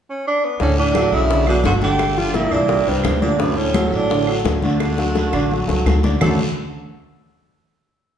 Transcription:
0.10 0.25 C#4 medium
0.28 0.46 D4 medium
0.45 0.61 B3 medium
0.60 1.09 D2 medium
0.60 0.77 A2 medium
0.60 0.89 D3 medium
0.60 0.77 C#4 medium
0.60 0.89 D4 medium
0.60 0.89 D5 medium
0.60 high bongo medium
0.60 high conga soft
0.60 long guiro medium
0.78 1.13 A2 medium
0.78 1.16 D4 medium
0.78 high conga soft
0.95 1.24 F#3 medium
0.95 1.24 F#4 medium
0.95 1.24 A4 medium
0.95 high bongo medium
0.95 high conga medium
0.95 short guiro medium
0.95 claves medium
1.12 1.61 B1 medium
1.12 1.47 C#3 medium
1.12 1.48 E4 loud
1.12 high conga soft
1.12 short guiro medium
1.29 1.44 D3 medium
1.29 1.44 D4 medium
1.29 1.45 D5 medium
1.29 high bongo medium
1.29 high conga soft
1.29 long guiro medium
1.47 1.64 B2 medium
1.47 1.76 F#3 medium
1.47 1.64 D4 medium
1.47 1.76 F#4 medium
1.47 1.76 A4 medium
1.47 high conga soft
1.47 claves medium
1.64 2.46 G1 medium
1.64 1.73 D3 medium
1.64 1.74 F#4 medium
1.64 high bongo medium
1.64 low bongo medium
1.64 high conga medium
1.64 short guiro medium
1.81 2.11 D3 medium
1.81 2.18 D3 medium
1.81 2.11 D4 medium
1.81 2.20 G4 loud
1.81 2.11 D5 medium
1.81 high conga medium
1.81 short guiro medium
1.99 high bongo medium
1.99 high conga soft
1.99 long guiro medium
1.99 claves medium
2.17 2.36 D3 medium
2.17 2.46 F3 medium
2.17 2.46 F4 medium
2.17 2.37 F4 medium
2.17 2.46 G4 medium
2.17 high bongo soft
2.17 high conga soft
2.34 2.52 A#2 medium
2.34 2.54 E4 medium
2.34 high bongo medium
2.34 high conga medium
2.34 short guiro medium
2.51 2.84 C2 medium
2.51 2.88 A#2 medium
2.51 2.66 E3 medium
2.51 2.90 D4 loud
2.51 2.67 E4 medium
2.51 2.67 E5 medium
2.51 high bongo soft
2.51 short guiro medium
2.51 claves medium
2.68 2.84 G3 medium
2.68 2.84 G4 medium
2.68 2.85 A#4 medium
2.68 high bongo medium
2.68 high conga soft
2.68 long guiro medium
2.87 3.03 C2 medium
2.87 3.21 G2 medium
2.87 3.16 G3 medium
2.87 3.23 C4 medium
2.87 3.16 G4 medium
2.87 3.16 A#4 medium
2.87 high bongo soft
2.87 high conga soft
3.03 3.86 D2 medium
3.03 high bongo medium
3.03 low bongo medium
3.03 high conga medium
3.03 short guiro medium
3.03 claves medium
3.21 3.41 A#2 medium
3.21 3.36 D3 medium
3.21 3.36 D4 medium
3.21 3.42 D4 medium
3.21 3.36 D5 medium
3.21 high conga medium
3.21 short guiro medium
3.38 3.58 F#2 medium
3.38 3.68 D3 medium
3.38 3.59 B3 medium
3.38 3.68 D4 medium
3.38 3.68 D5 medium
3.38 high bongo medium
3.38 high conga soft
3.38 long guiro medium
3.57 3.87 A2 medium
3.57 3.86 C#4 medium
3.57 high conga soft
3.74 4.03 F#3 medium
3.74 4.03 F#4 medium
3.74 4.03 A4 medium
3.74 high bongo medium
3.74 high conga medium
3.74 short guiro medium
3.74 claves medium
3.86 3.94 A2 medium
3.86 3.97 C#4 medium
3.92 4.41 A1 medium
3.92 4.36 A2 medium
3.92 4.37 D4 loud
3.92 high conga soft
3.92 short guiro medium
4.10 4.25 D3 medium
4.10 4.25 D4 medium
4.10 4.25 D5 medium
4.10 high bongo medium
4.10 high conga soft
4.10 long guiro medium
4.27 4.56 F#3 medium
4.27 4.56 F#4 medium
4.27 4.56 A4 medium
4.27 high conga soft
4.27 claves medium
4.44 5.27 D2 medium
4.44 high bongo medium
4.44 low bongo medium
4.44 high conga medium
4.44 short guiro medium
4.62 4.92 D3 medium
4.62 5.82 D3 medium
4.62 4.92 D4 medium
4.62 5.83 F#4 medium
4.62 4.92 D5 medium
4.62 high conga medium
4.62 short guiro medium
4.80 high bongo medium
4.80 high conga soft
4.80 long guiro medium
4.80 claves medium
4.98 5.27 F#3 medium
4.98 5.27 F#4 medium
4.98 5.27 A4 medium
4.98 high bongo medium
4.98 high conga soft
5.15 high bongo medium
5.15 high conga medium
5.15 short guiro medium
5.33 5.65 A1 medium
5.33 5.48 D3 medium
5.33 5.48 D4 medium
5.33 5.48 D5 medium
5.33 high bongo medium
5.33 short guiro medium
5.33 claves medium
5.51 5.65 F#3 medium
5.51 5.66 F#4 medium
5.51 5.66 A4 medium
5.51 high conga soft
5.51 long guiro medium
5.68 5.84 C#2 medium
5.68 5.96 F#3 medium
5.68 5.97 F#4 medium
5.68 5.97 A4 medium
5.68 low bongo medium
5.68 high conga soft
5.85 6.16 D2 medium
5.85 low bongo medium
5.85 high conga medium
5.85 short guiro medium
5.85 claves medium
6.03 6.17 D3 medium
6.03 6.18 D4 medium
6.03 6.18 D5 medium
6.03 low bongo medium
6.03 high conga medium
6.03 short guiro medium
6.20 6.37 D2 medium
6.20 6.37 F#2 medium
6.20 6.37 D3 medium
6.20 6.37 A3 medium
6.20 6.37 C#4 medium
6.20 6.37 D4 medium
6.20 6.37 F#4 medium
6.20 6.37 A4 medium
6.20 low bongo medium
6.20 low conga medium
6.20 long guiro medium
6.20 claves medium

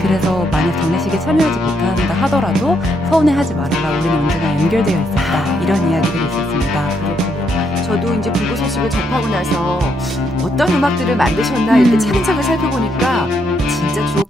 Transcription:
0.00 0.48 G1 medium
0.00 0.51 G2 loud
0.00 8.91 G3 medium
0.00 8.91 A#4 medium
0.00 8.91 D5 medium
0.22 snare medium
0.22 closed hi-hat medium
0.22 shaker medium
0.52 1.36 F1 medium
0.52 1.39 F2 medium
0.52 kick medium
0.52 closed hi-hat medium
0.52 shaker medium
0.81 closed hi-hat medium
0.81 shaker medium
0.96 snare soft
1.09 closed hi-hat medium
1.09 shaker medium
1.39 1.94 A#1 medium
1.39 1.97 A#2 loud
1.39 snare loud
1.39 closed hi-hat medium
1.39 shaker medium
1.68 closed hi-hat medium
1.68 shaker medium
1.96 2.81 G1 medium
1.96 2.85 G2 loud
1.96 kick medium
1.96 closed hi-hat medium
1.96 shaker medium
2.26 closed hi-hat medium
2.26 shaker medium
2.55 snare loud
2.55 closed hi-hat medium
2.55 shaker medium
2.84 3.68 F1 medium
2.84 3.71 F2 loud
2.84 kick loud
2.84 closed hi-hat medium
2.84 shaker medium
3.13 closed hi-hat medium
3.13 shaker medium
3.42 closed hi-hat medium
3.42 shaker medium
3.72 4.26 A#1 medium
3.72 4.29 A#2 loud
3.72 snare loud
3.72 closed hi-hat medium
3.72 shaker medium
4.01 closed hi-hat medium
4.01 shaker medium
4.29 5.13 G1 medium
4.29 5.16 G2 loud
4.29 kick loud
4.29 closed hi-hat medium
4.29 shaker medium
4.58 closed hi-hat medium
4.58 shaker medium
4.87 snare loud
4.87 closed hi-hat medium
4.87 shaker medium
5.17 6.00 F1 medium
5.17 6.03 F2 medium
5.17 kick medium
5.17 closed hi-hat medium
5.17 shaker medium
5.46 closed hi-hat medium
5.46 shaker medium
5.74 closed hi-hat medium
5.74 shaker medium
6.03 6.57 A#1 medium
6.03 6.61 A#2 loud
6.03 snare loud
6.03 closed hi-hat medium
6.03 shaker medium
6.32 closed hi-hat medium
6.32 shaker medium
6.60 7.45 G1 medium
6.60 7.47 G2 loud
6.60 kick loud
6.60 closed hi-hat medium
6.60 shaker medium
6.90 closed hi-hat medium
6.90 shaker medium
7.19 snare medium
7.19 closed hi-hat medium
7.19 shaker medium
7.48 8.32 F1 medium
7.48 8.35 F2 medium
7.48 kick loud
7.48 closed hi-hat medium
7.48 shaker medium
7.76 closed hi-hat medium
7.76 shaker medium
8.07 closed hi-hat medium
8.35 8.90 C#2 medium
8.35 8.93 C#3 loud
8.35 snare loud
8.35 closed hi-hat medium
8.35 shaker medium
8.64 closed hi-hat medium
8.64 shaker medium
8.93 9.77 D2 medium
8.93 9.81 D3 loud
8.93 14.22 D4 medium
8.93 14.22 E4 medium
8.93 14.22 F4 medium
8.93 kick medium
8.93 closed hi-hat medium
8.93 shaker medium
9.22 closed hi-hat medium
9.22 shaker medium
9.51 snare loud
9.51 closed hi-hat medium
9.51 shaker medium
9.80 10.64 C2 medium
9.80 10.68 C3 medium
9.80 kick loud
9.80 closed hi-hat medium
9.80 shaker medium
10.09 closed hi-hat medium
10.09 shaker medium
10.25 snare soft
10.38 closed hi-hat medium
10.38 shaker medium
10.67 11.23 F2 medium
10.67 11.26 F3 loud
10.67 snare loud
10.67 closed hi-hat medium
10.67 shaker medium
10.97 closed hi-hat medium
10.97 shaker medium
11.26 12.10 D2 medium
11.26 12.13 D3 loud
11.26 kick loud
11.26 closed hi-hat medium
11.26 shaker medium
11.55 closed hi-hat medium
11.55 shaker medium
11.84 snare loud
11.84 closed hi-hat medium
11.84 shaker medium
12.13 12.97 C2 medium
12.13 12.99 C3 medium
12.13 kick medium
12.13 closed hi-hat medium
12.13 shaker medium
12.42 closed hi-hat medium
12.42 shaker medium
12.58 snare soft
12.72 closed hi-hat medium
12.72 shaker medium
13.00 13.56 F2 medium
13.00 13.58 F3 loud
13.00 snare loud
13.00 closed hi-hat medium
13.00 shaker medium
13.31 closed hi-hat medium
13.31 shaker medium
13.59 14.22 D2 medium
13.59 14.22 D3 loud
13.59 kick medium
13.59 closed hi-hat medium
13.59 shaker medium
13.88 closed hi-hat medium
13.88 shaker medium
14.17 snare loud
14.17 closed hi-hat medium
14.17 shaker medium

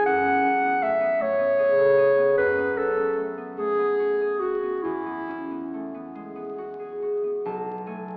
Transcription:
0.00 0.80 A3 soft
0.00 0.43 C#4 soft
0.00 1.57 G#4 soft
0.06 2.36 F#2 soft
0.06 0.84 F#5 medium
0.25 0.62 B3 soft
0.44 0.77 C#4 soft
0.64 0.99 B3 soft
0.81 1.14 A3 soft
0.81 1.23 E5 medium
1.01 1.37 B3 soft
1.19 3.15 A3 soft
1.19 2.37 C#5 medium
1.39 2.16 B3 soft
1.58 1.97 G#4 soft
1.78 2.12 A4 soft
1.98 4.20 G#4 soft
2.17 2.56 B3 soft
2.37 4.88 F#2 soft
2.37 2.79 B4 medium
2.58 2.96 B3 soft
2.76 3.11 C#4 soft
2.76 3.30 A4 medium
2.97 3.36 B3 soft
3.17 3.51 A3 soft
3.38 3.78 B3 soft
3.57 4.88 A3 soft
3.57 4.41 G#4 medium
3.79 4.62 B3 soft
3.99 4.40 F#4 soft
4.21 4.57 G#4 soft
4.40 4.84 F#4 medium
4.40 6.57 F#4 soft
4.63 5.05 B3 soft
4.83 7.48 E2 soft
4.83 6.15 E4 medium
5.06 5.49 B3 soft
5.28 5.66 C#4 soft
5.51 5.93 B3 soft
5.74 6.10 A3 soft
5.94 6.34 B3 soft
6.15 8.16 G#3 soft
6.36 7.22 B3 soft
6.58 7.01 F#4 soft
6.79 7.17 G#4 soft
7.02 8.16 F#4 soft
7.23 8.16 B3 soft
7.45 8.16 B1 medium
7.45 8.16 A5 soft
7.86 8.16 A3 soft
7.86 8.16 G#5 soft

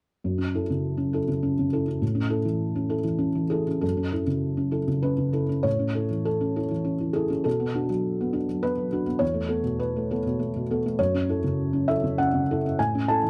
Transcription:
0.24 1.98 F#2 soft
0.38 0.63 C#4 soft
0.54 0.68 E4 soft
0.54 0.68 A4 soft
0.70 1.17 C#3 soft
0.97 1.22 C#4 soft
1.13 1.27 E4 soft
1.13 1.27 A4 soft
1.28 1.52 C#3 soft
1.43 1.66 C#4 soft
1.59 1.82 C#3 soft
1.73 1.86 E4 soft
1.73 1.86 A4 soft
1.88 2.02 C#4 soft
2.02 3.79 A2 soft
2.15 2.39 C#4 soft
2.30 2.43 E4 soft
2.30 2.44 A4 soft
2.45 2.93 E3 soft
2.75 2.99 C#4 soft
2.89 3.03 E4 soft
2.89 3.04 A4 soft
3.04 3.29 E3 soft
3.19 3.44 C#4 soft
3.35 3.61 E3 soft
3.50 3.65 E4 soft
3.50 3.82 G#4 medium
3.50 3.66 A4 soft
3.68 3.83 C#4 soft
3.81 5.61 F#2 soft
3.81 4.11 A4 soft
3.97 4.22 C#4 soft
4.12 4.27 E4 soft
4.12 4.27 A4 soft
4.27 4.77 C#3 soft
4.57 4.83 C#4 soft
4.71 4.87 E4 soft
4.71 4.87 A4 soft
4.88 5.13 C#3 soft
5.03 5.29 C#4 soft
5.03 5.64 B4 medium
5.18 5.43 C#3 soft
5.33 5.48 E4 soft
5.33 5.48 A4 soft
5.49 5.65 C#4 soft
5.63 7.41 A2 soft
5.63 6.25 C#5 medium
5.79 6.04 C#4 soft
5.95 6.10 E4 soft
5.95 6.09 A4 soft
6.10 6.59 E3 soft
6.25 6.55 A4 soft
6.41 6.65 C#4 soft
6.56 6.70 E4 soft
6.56 6.70 A4 soft
6.71 6.95 E3 soft
6.85 7.09 C#4 soft
7.00 7.25 E3 soft
7.13 7.29 E4 soft
7.13 7.44 G#4 medium
7.13 7.29 A4 soft
7.30 7.45 C#4 soft
7.44 9.17 B2 soft
7.44 8.62 A4 medium
7.60 7.84 B3 soft
7.75 7.88 D4 soft
7.75 7.88 F#4 soft
7.89 8.37 F#3 soft
8.21 8.43 B3 soft
8.33 8.47 D4 soft
8.33 8.47 F#4 soft
8.49 8.72 F#3 soft
8.63 8.87 B3 soft
8.63 9.21 B4 medium
8.78 9.01 F#3 soft
8.92 9.05 D4 soft
8.92 9.05 F#4 soft
9.07 9.21 B3 soft
9.19 10.93 E2 soft
9.19 9.78 C#5 medium
9.34 9.58 A3 soft
9.48 9.62 B3 soft
9.48 9.63 A4 soft
9.63 10.11 B2 soft
9.79 10.39 B4 medium
9.96 10.19 A3 soft
10.11 10.23 B3 soft
10.11 10.24 A4 soft
10.26 10.49 B2 soft
10.39 10.63 A3 soft
10.56 10.79 B2 soft
10.70 10.83 B3 soft
10.70 10.83 A4 soft
10.86 10.99 A3 soft
10.99 12.74 F#2 soft
10.99 11.88 C#5 medium
11.14 11.37 C#4 soft
11.29 11.42 E4 soft
11.29 11.42 A4 soft
11.44 11.91 C#3 soft
11.73 11.97 C#4 soft
11.88 12.01 E4 soft
11.88 12.02 A4 soft
11.88 12.17 E5 medium
12.04 12.27 C#3 soft
12.18 12.42 C#4 soft
12.18 12.77 F#5 medium
12.34 12.57 C#3 soft
12.51 12.62 E4 soft
12.51 12.63 A4 soft
12.66 12.79 C#4 soft
12.79 13.29 A2 soft
12.79 13.07 G#5 medium
12.95 13.17 C#4 soft
13.08 13.21 E4 soft
13.08 13.22 A4 soft
13.08 13.29 A5 medium
13.23 13.29 E3 soft

